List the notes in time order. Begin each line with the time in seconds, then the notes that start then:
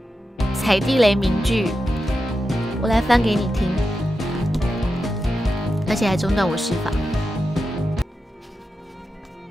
0.38 C2 C3 G3 C4 D#4 G4 C5, kick, closed hi-hat
0.61 C2 C3 G3, closed hi-hat
0.81 A#1 A#2 F3 A#3 D#4 G4 C5, snare, closed hi-hat, tambourine
1.03 C2 C3 G3, closed hi-hat
1.23 D#2 D#3 A#3 D#4 G4 C5, kick, closed hi-hat
1.44 A#1 A#2 F3 A#3, kick, closed hi-hat
1.65 C2 C3 G3 D#4 G4 C5, snare, closed hi-hat, tambourine
1.86 D#2 D#3 A#3 D#4, kick, closed hi-hat
2.07 C2 C3 G3 C4 D#4 G4 C5, kick, closed hi-hat
2.28 C2 C3 G3, closed hi-hat
2.49 A#1 A#2 F3 A#3 D#4 G4 A#4, snare, closed hi-hat, tambourine
2.71 C2 C3 G3, closed hi-hat
2.92 D#2 D#3 A#3 D#4 G4 C5, kick, closed hi-hat
3.14 A#1 A#2 F3 A#3, kick, closed hi-hat
3.34 C2 C3 G3 D#4 G4 C5, snare, closed hi-hat, tambourine
3.55 D#2 D#3 A#3 D#4, kick, closed hi-hat
3.76 G#1 G#2 D#3 G#3 D#4 G#4 D#5, kick, crash
3.97 G#1 G#2 D#3, closed hi-hat
4.18 F1 F2 C3 F3 D#4 G#4 D#5, snare, closed hi-hat, tambourine
4.40 G#1 G#2 D#3, closed hi-hat
4.60 A#1 A#2 F3 A#3 D#4 G#4 D5, kick, closed hi-hat
4.82 F1 F2 C3 F3, kick, closed hi-hat
5.03 G#1 G#2 D#3 D#4 G#4 D#5, snare, closed hi-hat, tambourine
5.24 A#1 A#2 F3 A#3, kick, closed hi-hat
5.45 G#1 G#2 D#3 G#3 D#4 G#4 D#5, kick, closed hi-hat
5.65 G#1 G#2 D#3, closed hi-hat
5.87 F1 F2 C3 F3 D#4 G#4 F5, snare, closed hi-hat, tambourine
6.08 G#1 G#2 D#3, closed hi-hat
6.28 D#2 D#3 A#3 D#4 A#4 D#5, kick, closed hi-hat
6.50 closed hi-hat
6.71 G#1 G#2 D#3 G#3 D#4 G#4 D#5, snare, closed hi-hat, tambourine
6.92 D#2 D#3 A#3 D#4, kick, closed hi-hat
7.14 G#1 G#2 D#3 G#3 D#4 G#4 D#5, kick, crash
7.35 G#1 G#2 D#3, closed hi-hat
7.55 F1 F2 C3 F3 D#4 G#4 D#5, snare, closed hi-hat, tambourine
7.77 G#1 G#2 D#3, closed hi-hat
7.97 A#1 A#2 F3 A#3 D#4 G#4 D#5, kick, closed hi-hat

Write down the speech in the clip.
踩地雷名句，我来翻给你听。而且还中断我施法。